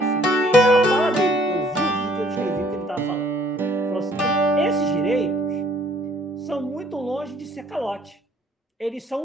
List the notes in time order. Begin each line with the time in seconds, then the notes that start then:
Already playing: A3 D4 G4 F#5
0.24 F#4 A4
0.53 A2 F#4 B4
0.83 F#4 A4
1.14 A3 D4 F#4
1.75 G2 D4 G4
2.36 G3 B3 D4
2.97 D3
3.59 G3 B3 D4
4.11 G2 D3
4.19 G3 D4 G4
4.24 B3
4.28 D4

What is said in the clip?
assim, a fala dele, eu vi o vídeo, eu escrevi o que ele estava falando. Ele falou assim, esses direitos são muito longe de ser calote. Eles são